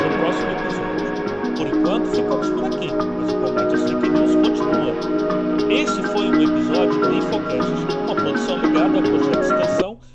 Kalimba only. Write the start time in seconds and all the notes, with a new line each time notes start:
0.10 G#3
0.68 F#3
0.97 G#4
1.26 G#3
1.43 B3
1.72 D#4
1.84 F#3
2.13 G#4
2.31 D#3
2.42 G#3
2.99 F#3
3.28 G#4
3.57 G#3
3.74 B3
4.03 D#4
4.15 F#3
4.43 G#4
4.61 D#3
4.72 G#3
5.30 F#3
5.59 G#4
5.87 G#3
6.04 B3
6.33 D#4
6.45 F#3
6.73 G#4
6.90 D#3
7.02 G#3
7.60 F#3
7.89 G#4
8.17 G#3
8.35 A#3
8.64 D#4
8.75 F#3
9.04 G#4
9.22 D#3
9.33 G#3
9.50 G#3